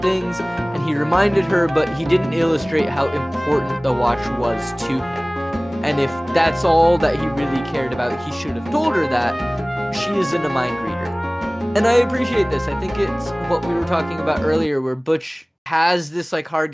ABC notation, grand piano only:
X:1
M:4/4
L:1/8
Q:1/4=163
K:Cphr
V:1 name="Grand piano"
[F,Ff] [B,Bd] [F,Ff] [F,Ff]2 [B,Bd]2 [=E,=E=e] | [=E,=E=e]2 [G,Gc] [E,Ee]2 [G,Gc]2 [F,Ff] | [K:Fm] z [Ccc']2 [Fff']2 [A,Aa]2 [Ddd'] | [F,Ff]2 [B,Bb] [F,Ff]2 [Ddd']2 [A,Aa]- |
[A,Aa] [Ccc']2 [Fff']2 [A,Aa]2 [Ddd'] | [F,Ff]2 [B,Bb] [F,Ff]2 [Ddd']2 [A,Aa]- | [A,Aa] [Ccc']2 [Fff']2 [A,Aa]2 [Ddd'] | [F,Ff]2 [B,Bb] [F,Ff]2 [Ddd']2 [A,Aa]- |
[A,Aa] [Ccc']2 [Fff']2 [A,Aa]2 [Ddd'] | [F,Ff]2 [B,Bb] [F,Ff]2 [Ddd']2 [A,Aa] |]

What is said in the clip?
things, and he reminded her, but he didn't illustrate how important the watch was to him. And if that's all that he really cared about, he should have told her that. She isn't a mind reader. And I appreciate this. I think it's what we were talking about earlier, where Butch has this like hard